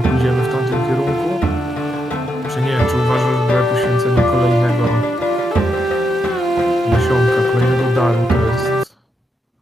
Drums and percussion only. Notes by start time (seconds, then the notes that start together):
0.05 frame drum
0.39 frame drum
0.73 frame drum
1.08 frame drum
1.43 frame drum
1.78 frame drum
2.11 frame drum
2.46 frame drum
2.81 frame drum
3.15 frame drum
3.49 frame drum
3.83 frame drum
4.17 frame drum
4.51 frame drum
4.84 frame drum
5.20 frame drum
5.56 frame drum
5.91 frame drum
6.24 frame drum
6.58 frame drum
6.92 frame drum
7.28 frame drum
7.61 frame drum
7.95 frame drum
8.30 frame drum
8.63 frame drum